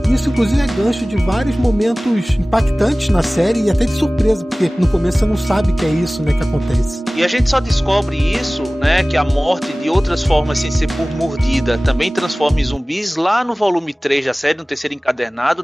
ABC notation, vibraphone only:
X:1
M:4/4
L:1/16
Q:"Swing 16ths" 1/4=94
K:Bbmix
V:1 name="Vibraphone"
[B,EFe]2 [B,EFe]4- [B,EFe] [B,EFe]8 z | [CEGd]3 [CEGd]4- [CEGd] [CEGd]6 [CEGd]2 | [B,EFe]2 [B,EFe]4- [B,EFe] [B,EFe]8 z | [CEGd]3 [CEGd]4- [CEGd] [CEGd]6 [CEGd]2 |
[B,EFe]2 [B,EFe]4- [B,EFe] [B,EFe]8 z |]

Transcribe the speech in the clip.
Isso, inclusive, é gancho de vários momentos impactantes na série e até de surpresa, porque no começo você não sabe que é isso, né, que acontece. E a gente só descobre isso, né, que a morte de outras formas sem ser por mordida também transforma em zumbis lá no volume 3 da série, no terceiro encadernado,